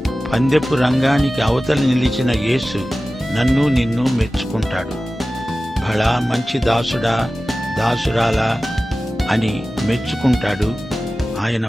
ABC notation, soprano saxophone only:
X:1
M:4/4
L:1/16
Q:"Swing 16ths" 1/4=105
K:Flyd
V:1 name="Soprano saxophone"
c2 B2 c2 ^d8 z2 | d2 c2 d3/2 ^d/2 e6 z4 | e3/2 ^d/2 e2 a4 g4 f3 z | d2 d2 a4 f4 g3 z |
^f3/2 d/2 ^d2 e2 f2 f2 d2 =f2 z2 |]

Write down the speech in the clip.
పందెపు రంగానికి అవతల నిలిచిన యేసు నన్ను నిన్ను మెచ్చుకుంటాడు. భళా మంచి దాసుడా దాసురాలా అని మెచ్చుకుంటాడు. ఆయన